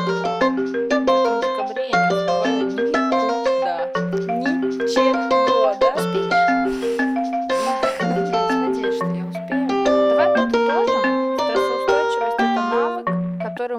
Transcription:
0.00 0.24 F3 medium
0.00 0.41 A4 medium
0.07 0.56 G4 medium
0.07 0.24 A#4 medium
0.15 shaker soft
0.24 0.41 A4 medium
0.24 0.74 F5 medium
0.32 shaker soft
0.40 0.75 C4 medium
0.40 0.46 C5 medium
0.40 shaker medium
0.57 1.08 G4 medium
0.57 shaker soft
0.66 shaker soft
0.74 1.08 A#4 medium
0.90 1.25 C4 medium
0.90 0.95 D5 loud
0.90 shaker medium
1.07 1.24 C5 medium
1.07 1.24 F5 medium
1.07 shaker soft
1.16 shaker medium
1.24 1.42 A#4 medium
1.24 1.76 F5 medium
1.41 1.58 C5 medium
1.41 1.75 C5 medium
1.41 shaker medium
1.60 2.10 G5 medium
1.66 shaker soft
1.76 2.10 C5 medium
1.92 2.26 F3 medium
1.92 2.43 A4 medium
1.92 2.09 F5 loud
1.92 shaker medium
2.09 2.59 G4 medium
2.09 2.28 D5 medium
2.09 shaker soft
2.18 shaker soft
2.27 2.45 C5 medium
2.27 2.78 F5 medium
2.43 2.78 C4 medium
2.43 2.61 A4 medium
2.43 shaker medium
2.61 3.11 G4 medium
2.69 shaker medium
2.78 3.11 A#4 medium
2.78 shaker soft
2.86 shaker soft
2.94 3.28 C4 medium
2.94 3.10 E5 loud
2.94 shaker medium
3.10 3.29 C5 medium
3.10 3.27 F5 medium
3.10 shaker soft
3.19 shaker medium
3.28 3.46 A#4 medium
3.28 3.79 F5 medium
3.44 3.77 C5 medium
3.44 3.62 C5 medium
3.44 shaker medium
3.62 4.13 G5 medium
3.79 4.12 C5 medium
3.95 4.29 F3 medium
3.95 4.46 A4 medium
3.95 shaker medium
4.12 4.61 G4 medium
4.12 shaker soft
4.21 shaker medium
4.29 4.80 F5 medium
4.46 4.80 C4 medium
4.46 shaker medium
4.63 5.13 G4 medium
4.71 shaker soft
4.79 5.14 A#4 medium
4.79 shaker soft
4.88 shaker soft
4.96 5.30 C4 medium
4.96 5.13 C5 medium
4.96 shaker medium
5.13 5.30 A#4 medium
5.13 5.29 F5 medium
5.13 shaker soft
5.21 shaker soft
5.30 5.46 C5 medium
5.30 5.81 F5 medium
5.46 5.80 C5 medium
5.46 5.63 C5 medium
5.46 shaker medium
5.64 6.15 G5 medium
5.72 shaker soft
5.81 6.15 C5 medium
5.81 5.86 C5 medium
5.97 6.31 F3 medium
5.97 6.48 A4 medium
5.97 6.31 A4 medium
5.97 shaker medium
6.14 6.64 G4 medium
6.14 shaker soft
6.22 shaker soft
6.31 6.63 F5 medium
6.31 6.82 F5 medium
6.47 6.82 C4 medium
6.47 shaker medium
6.65 7.16 G4 medium
6.72 shaker soft
6.81 7.16 A#4 medium
6.81 shaker soft
6.90 shaker soft
6.98 7.33 C4 medium
6.98 shaker medium
7.16 7.32 F5 medium
7.24 shaker soft
7.33 7.83 F5 medium
7.33 shaker soft
7.41 shaker soft
7.49 7.81 C5 medium
7.49 shaker medium
7.66 8.17 G5 medium
7.66 shaker soft
7.75 shaker soft
7.83 8.17 C5 medium
7.83 7.88 E5 loud
8.00 8.34 F3 medium
8.00 8.50 A4 medium
8.00 8.35 F5 loud
8.00 shaker medium
8.08 shaker soft
8.16 8.66 G4 medium
8.16 shaker soft
8.25 shaker medium
8.33 8.65 A4 medium
8.33 8.84 F5 medium
8.50 8.84 C4 medium
8.50 shaker medium
8.67 9.18 G4 medium
8.75 shaker medium
8.84 9.18 A#4 medium
8.93 shaker soft
9.01 9.35 F3 medium
9.35 9.85 E5 medium
9.51 9.84 C4 medium
9.69 9.86 G4 medium
9.85 10.02 C4 medium
9.85 10.19 C5 medium
9.85 10.37 D5 loud
10.19 10.70 F5 medium
10.35 10.69 A#3 medium
10.35 10.42 C5 medium
10.53 10.87 A#4 loud
10.69 11.03 A#4 medium
10.87 11.38 C5 medium
11.04 11.37 C4 medium
11.38 11.55 D5 medium
11.38 11.88 A#5 medium
11.55 11.86 G4 medium
11.55 11.88 C5 medium
11.88 12.05 G4 medium
11.88 12.35 A#4 medium
11.88 12.22 G5 medium
12.21 12.72 F5 medium
12.38 12.72 A#3 medium
12.38 12.56 G4 medium
12.56 12.94 F4 medium
12.72 13.06 A#4 medium
13.07 13.40 F3 medium
13.40 13.58 E5 medium

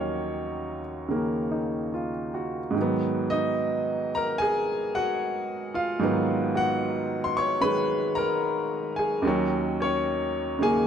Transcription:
0.00 2.74 D#2 medium
0.00 1.07 D#3 medium
0.00 2.76 F#3 soft
0.00 2.79 C#4 medium
0.00 1.51 D#4 medium
0.00 0.79 C#5 medium
0.00 2.77 D#5 loud
1.09 2.76 C#3 soft
1.09 2.73 D#3 soft
1.09 2.76 A#3 soft
1.51 2.10 D#4 soft
1.94 2.59 F4 soft
2.34 2.92 F#4 soft
2.70 5.98 G#2 medium
2.75 5.99 D#3 soft
2.75 6.01 F#3 medium
2.81 6.02 B3 medium
3.30 4.10 D#4 medium
3.30 4.15 D#5 medium
4.15 4.40 A#4 medium
4.15 4.41 A#5 medium
4.38 4.92 G#4 medium
4.38 4.96 G#5 medium
4.95 5.71 F#4 medium
4.95 5.71 F#5 medium
5.74 5.99 F4 medium
5.74 5.99 F5 medium
5.99 9.24 G#2 medium
5.99 7.59 D#3 soft
5.99 9.24 F#3 medium
6.04 9.26 B3 medium
6.55 7.23 F#4 medium
6.55 7.30 F#5 medium
7.24 7.35 C6 medium
7.37 7.62 C#5 medium
7.37 7.64 C#6 medium
7.61 9.22 D#3 soft
7.61 9.25 G#3 medium
7.61 8.13 B4 medium
7.61 8.19 B5 medium
8.15 8.95 A#4 medium
8.15 9.00 A#5 medium
8.96 9.23 G#4 medium
8.96 9.22 G#5 medium
9.22 10.87 D#2 medium
9.22 10.57 D#3 medium
9.22 10.87 F#3 medium
9.28 9.79 C#4 medium
9.80 10.57 C#4 medium
9.80 10.58 C#5 medium
10.59 10.87 C#3 soft
10.59 10.87 D#3 soft
10.59 10.87 A#3 medium
10.59 10.86 G#4 medium
10.59 10.86 G#5 medium

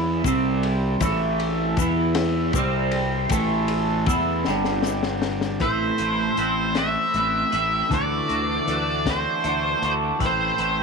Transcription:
0.00 0.21 E2 medium
0.00 0.25 E3 medium
0.00 0.24 B3 loud
0.00 0.25 B3 medium
0.00 0.25 E4 loud
0.00 0.25 B4 medium
0.00 0.24 E5 medium
0.24 0.98 C2 loud
0.24 1.00 C3 loud
0.24 1.01 G3 loud
0.24 1.02 G3 medium
0.24 1.01 C4 loud
0.24 1.02 C4 medium
0.24 1.02 C5 medium
0.24 1.02 G5 medium
0.24 kick loud
0.24 ride medium
0.24 shaker medium
0.63 ride medium
1.00 1.74 A1 loud
1.00 1.77 A2 loud
1.00 1.77 E3 loud
1.00 2.55 E3 medium
1.00 1.78 A3 loud
1.00 1.79 C4 medium
1.00 1.79 A4 medium
1.00 1.77 E5 medium
1.00 kick loud
1.00 ride medium
1.00 shaker loud
1.40 ride medium
1.77 2.51 E2 medium
1.77 2.54 E3 loud
1.77 2.54 B3 loud
1.77 2.55 B3 medium
1.77 2.55 E4 loud
1.77 2.55 B4 medium
1.77 2.54 E5 medium
1.77 kick loud
1.77 ride medium
1.77 shaker loud
2.15 snare loud
2.15 ride loud
2.53 3.27 C2 loud
2.53 3.31 C3 loud
2.53 3.31 G3 loud
2.53 3.32 G3 medium
2.53 3.31 C4 medium
2.53 3.31 C4 loud
2.53 3.31 G5 medium
2.53 4.45 C6 medium
2.53 kick loud
2.53 ride medium
2.53 shaker medium
2.91 ride medium
3.29 4.04 A1 medium
3.29 4.07 A2 loud
3.29 4.06 E3 loud
3.29 4.07 A3 loud
3.29 kick loud
3.29 ride loud
3.29 shaker loud
3.34 4.47 A3 medium
3.34 4.47 E4 medium
3.34 4.47 A5 medium
3.68 ride medium
4.06 4.43 E2 loud
4.06 4.45 E3 medium
4.06 4.45 B3 loud
4.06 4.45 E4 loud
4.06 kick loud
4.06 ride medium
4.06 shaker medium
4.45 5.57 G1 medium
4.45 5.60 G2 medium
4.45 5.60 D3 loud
4.45 5.61 G3 loud
4.45 5.61 G3 medium
4.45 5.61 D4 medium
4.45 5.61 D5 medium
4.45 snare medium
4.45 shaker soft
4.49 5.61 G5 medium
4.65 snare medium
4.83 snare medium
4.83 shaker medium
5.03 snare medium
5.22 snare loud
5.41 snare medium
5.41 shaker soft
5.60 5.90 A1 medium
5.60 6.38 A2 medium
5.60 7.90 E3 medium
5.60 6.01 A3 medium
5.60 5.99 C4 medium
5.60 5.99 E4 loud
5.60 10.16 A4 medium
5.60 5.97 B4 medium
5.60 6.78 C5 medium
5.60 10.17 E5 medium
5.60 7.88 B5 medium
5.60 kick loud
5.60 closed hi-hat medium
5.98 6.29 A1 medium
5.98 6.35 A3 medium
5.98 6.36 C4 medium
5.98 6.38 E4 medium
5.98 6.38 B4 medium
5.98 closed hi-hat medium
6.36 6.95 A1 medium
6.36 6.78 A3 medium
6.36 6.76 C4 medium
6.36 6.75 E4 medium
6.36 6.74 B4 medium
6.36 closed hi-hat medium
6.75 7.14 A3 medium
6.75 7.15 C4 medium
6.75 7.17 E4 medium
6.75 7.16 B4 medium
6.75 7.88 E5 medium
6.75 snare loud
6.75 closed hi-hat medium
7.14 7.43 A1 medium
7.14 7.53 A3 medium
7.14 7.52 C4 medium
7.14 7.52 E4 medium
7.14 7.50 B4 medium
7.14 closed hi-hat medium
7.52 7.82 A1 medium
7.52 7.91 A3 medium
7.52 7.89 C4 medium
7.52 7.92 E4 medium
7.52 7.88 B4 medium
7.52 closed hi-hat medium
7.89 8.20 D2 medium
7.89 8.67 D3 medium
7.89 8.66 E3 loud
7.89 8.30 A3 medium
7.89 8.28 D4 medium
7.89 8.27 F#4 medium
7.89 10.19 F#5 medium
7.89 10.19 D6 medium
7.89 kick loud
7.89 closed hi-hat medium
7.94 9.11 D5 loud
8.28 8.58 D2 medium
8.28 8.67 A3 medium
8.28 8.67 D4 medium
8.28 8.67 F#4 medium
8.28 closed hi-hat medium
8.66 9.25 D2 medium
8.66 9.43 E3 medium
8.66 9.08 A3 medium
8.66 9.06 D4 medium
8.66 9.06 F#4 medium
8.66 closed hi-hat medium
9.06 9.44 A3 medium
9.06 9.45 D4 medium
9.06 9.45 F#4 medium
9.06 kick medium
9.06 snare loud
9.06 closed hi-hat medium
9.10 9.90 C5 medium
9.44 9.73 D2 medium
9.44 10.19 E3 medium
9.44 9.85 A3 medium
9.44 9.83 D4 medium
9.44 9.82 F#4 medium
9.44 closed hi-hat medium
9.82 10.11 D2 medium
9.82 10.20 A3 medium
9.82 10.20 D4 medium
9.82 10.19 F#4 medium
9.82 closed hi-hat medium
10.19 10.50 A1 medium
10.19 10.83 A2 medium
10.19 10.83 E3 medium
10.19 10.61 A3 medium
10.19 10.59 C4 medium
10.19 10.59 E4 loud
10.19 10.83 A4 medium
10.19 10.57 B4 medium
10.19 10.83 B5 medium
10.19 10.83 E6 medium
10.19 kick loud
10.19 closed hi-hat medium
10.26 10.83 C5 medium
10.58 10.83 A1 medium
10.58 10.83 A3 medium
10.58 10.83 C4 medium
10.58 10.83 E4 medium
10.58 10.83 B4 medium
10.58 closed hi-hat medium

